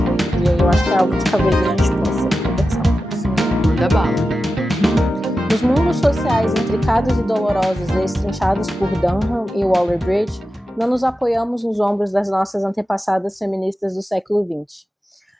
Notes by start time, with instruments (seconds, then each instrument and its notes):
Already playing: slap bass A#1, string machine D3 G3 A#3 F4, tine electric piano G3 A#3 D4 F4 A#4
0.06 clean electric guitar C4
0.19 snare, clap, closed hi-hat, high conga
0.32 slap bass G1, clean electric guitar A#3
0.45 slap bass F1, muted clean electric guitar stroke, kick, closed hi-hat, high conga
0.59 slap bass G1, tine electric piano G3 A#3 D4 F4 G4, clean electric guitar A#3, kick
0.72 slap bass G#1, string machine C3 G#3 G4, clean electric guitar G#3, horn section C4 C5, kick, closed hi-hat, muted conga
0.86 tine electric piano G#3 C4 D#4 G4 A#4, muted clean electric guitar stroke
0.99 clean electric guitar C4, closed hi-hat, muted conga
1.12 slap bass A#1, horn section A#3 A#4
1.26 clean electric guitar D#4, snare, clap, closed hi-hat, high conga
1.38 slap bass G#1, tine electric piano G#3 C4 D#4 G4 C5, horn section C4 C5, muted clean electric guitar stroke
1.52 slap bass G#2, tine electric piano G#3 C4 D#4 G4 C5, horn section D#4 D#5, kick, closed hi-hat
1.65 clean electric guitar F4
1.78 slap bass A#1, tine electric piano G#3 C4 D#4 G4 A#4, clean electric guitar D#4, kick, closed hi-hat, muted conga
1.92 muted clean electric guitar stroke
2.05 slap bass C2, closed hi-hat, muted conga
2.18 clean electric guitar C4
2.31 snare, clap, closed hi-hat, high conga
2.45 slap bass A#1, clean electric guitar A#3
2.58 slap bass G1, muted clean electric guitar stroke, kick, closed hi-hat, high conga
2.72 slap bass G#1, clean electric guitar A#3
2.85 slap bass A#1, string machine D#3 F4, clean electric guitar A#3, kick, closed hi-hat, muted conga
2.98 muted clean electric guitar stroke
3.11 clean electric guitar G#3, closed hi-hat, muted conga
3.24 slap bass C2
3.38 tine electric piano G#3 A#3 D#4 F4 A#4, clean electric guitar A#3, snare, clap, closed hi-hat, high conga
3.51 slap bass A#1, muted clean electric guitar stroke
3.64 slap bass A#2, kick, closed hi-hat
3.77 clean electric guitar C4, low conga
3.90 tine electric piano G#3 A#3 D#4 F4 A#4, clean electric guitar D#4, kick, closed hi-hat, muted conga
4.04 slap bass A#2, muted clean electric guitar stroke
4.17 closed hi-hat, muted conga, low conga
4.30 slap bass A#2, clean electric guitar D#4
4.44 snare, closed hi-hat, high conga
4.57 slap bass A#2, clean electric guitar C4
4.70 muted clean electric guitar stroke, snare, closed hi-hat, high conga
4.83 slap bass D2, tine electric piano G#3 A#3 D#4 F4 G4, clean electric guitar A#3, snare
4.96 slap bass D#2, string machine C3 G3 A#3 D#4, tine electric piano G3 C4 D#4 A#4, clean electric guitar A#3, kick, closed hi-hat, muted conga
5.24 clean electric guitar C4, closed hi-hat, muted conga
5.37 slap bass F2, horn section C4 C5, muted clean electric guitar stroke
5.50 muted clean electric guitar stroke, snare, clap, closed hi-hat, high conga
5.63 slap bass D#2
5.76 slap bass D#3, tine electric piano G3 C4 D#4 A#4, horn section A#3 A#4, clean electric guitar A#3, kick, closed hi-hat
5.90 clean electric guitar A#3
6.03 slap bass D#2, kick, closed hi-hat, muted conga
6.16 horn section C4 C5, clean electric guitar D#4
6.29 slap bass F2, horn section D#4 D#5, muted clean electric guitar stroke, closed hi-hat, muted conga, low conga
6.43 tine electric piano G3 C4 D#4 G4, clean electric guitar C4
6.56 clean electric guitar A#3, snare, clap, closed hi-hat, high conga
6.69 slap bass D#2
6.82 slap bass G1, muted clean electric guitar stroke, kick, closed hi-hat, high conga
6.96 slap bass F1, clean electric guitar C4
7.09 slap bass G1, string machine D3 F4, tine electric piano G3 D4 F4 A#4, clean electric guitar A#3, kick, closed hi-hat, muted conga
7.36 clean electric guitar C4, closed hi-hat
7.49 slap bass A#1, horn section D4 D5, muted clean electric guitar stroke
7.62 muted clean electric guitar stroke, snare, clap, closed hi-hat, high conga
7.76 slap bass G1
7.89 slap bass G2, tine electric piano G3 D4 F4 G#4, clean electric guitar A#3, horn section C4 C5, kick, closed hi-hat
7.96 tine electric piano A#4
8.02 clean electric guitar A#3
8.15 slap bass G1, kick, closed hi-hat, muted conga
8.29 clean electric guitar D4
8.42 slap bass A#1, muted clean electric guitar stroke, kick, closed hi-hat, muted conga, low conga
8.55 tine electric piano G3 D4 F4 A#4, clean electric guitar C4
8.68 clean electric guitar A#3, snare, clap, closed hi-hat, high conga
8.82 slap bass G1, horn section A#3 A#4
8.95 slap bass F1, muted clean electric guitar stroke, kick, closed hi-hat, high conga
9.08 slap bass G1, clean electric guitar C4, kick
9.21 slap bass G#1, tine electric piano G#3 C4 G4 A#4, clean electric guitar A#3, kick, closed hi-hat, muted conga
9.48 clean electric guitar C4, closed hi-hat, muted conga
9.61 slap bass A#1, muted clean electric guitar stroke
9.74 muted clean electric guitar stroke, snare, clap, closed hi-hat, high conga
9.88 slap bass G#1
10.01 slap bass G#2, tine electric piano G#3 C4 G4 A#4, clean electric guitar A#3, kick, closed hi-hat
10.15 clean electric guitar A#3
10.27 slap bass A#1, kick, closed hi-hat, muted conga
10.41 clean electric guitar D#4
10.54 slap bass C2, muted clean electric guitar stroke, closed hi-hat, muted conga, low conga
10.67 tine electric piano G#3 C4 G4 A#4, clean electric guitar C4
10.81 clean electric guitar A#3, snare, clap, closed hi-hat, high conga
10.94 slap bass A#1
11.07 slap bass G1, muted clean electric guitar stroke, kick, closed hi-hat, high conga
11.21 slap bass G#1, clean electric guitar C4
11.34 slap bass A#1, tine electric piano G#3 D#4 F4 A#4, clean electric guitar A#3, kick, closed hi-hat, muted conga
11.61 clean electric guitar C4, closed hi-hat, muted conga
11.74 slap bass C2, muted clean electric guitar stroke
11.87 muted clean electric guitar stroke, snare, clap, closed hi-hat, high conga
12.01 slap bass A#1
12.13 slap bass A#2, tine electric piano G#3 D#4 F4 C5, clean electric guitar A#3, kick, closed hi-hat
12.27 clean electric guitar A#3
12.40 slap bass A#1, kick, closed hi-hat, muted conga
12.54 clean electric guitar C4
12.67 slap bass C2, muted clean electric guitar stroke, closed hi-hat, muted conga, low conga
12.80 tine electric piano G#3 D4 F4 A#4, clean electric guitar A#3
12.87 tine electric piano D#4
12.93 clean electric guitar A#3, snare, clap, closed hi-hat, high conga
13.07 slap bass A#1
13.20 slap bass G1, muted clean electric guitar stroke, kick, closed hi-hat, high conga
13.33 slap bass G#1, clean electric guitar G#3, kick